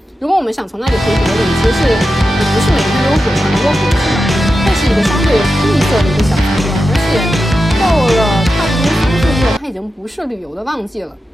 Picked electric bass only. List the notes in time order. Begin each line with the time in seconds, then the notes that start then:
0.88 E1
1.06 E1
1.26 E1
1.45 E1
1.64 E1
1.83 E1
2.02 E1
2.21 G1
2.40 G1
2.60 G1
2.78 G1
2.97 G1
3.16 G1
3.34 G1
3.54 G1
3.73 G1
3.91 E1
4.10 E1
4.29 E1
4.48 E1
4.67 D2
5.05 A1
5.24 G1
5.44 G1
5.62 G1
5.83 G1
6.00 G1
6.20 D2
6.38 G2
6.57 G1
6.76 G1
6.95 A1
7.13 A1
7.32 A1
7.52 A1
7.71 G2
8.10 A1
8.47 A1
8.66 A1
8.86 A1
9.03 A1
9.23 E2
9.42 A2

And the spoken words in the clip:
如果我们想从那里回德里，其实是你不是每天都有火车能够回去的。它是一个相对闭塞的一个小村庄，而且到了差不多三四月，它已经不是旅游的旺季了，